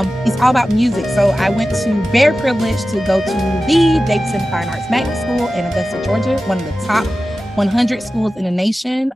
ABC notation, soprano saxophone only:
X:1
M:3/4
L:1/8
Q:"Swing" 1/4=180
K:Ab
V:1 name="Soprano saxophone"
B3 z2 B | e2 f e e B- | B3 c2 e- | e a2 g a2 |
g2 g3 B | e2 f2 e2 | c2 B2 c B | e2 g2 e2 |
a4- a z |]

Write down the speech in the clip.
Um, it's all about music. So I went to very privileged to go to the Davidson Fine Arts Magnet School in Augusta, Georgia, one of the top 100 schools in the nation.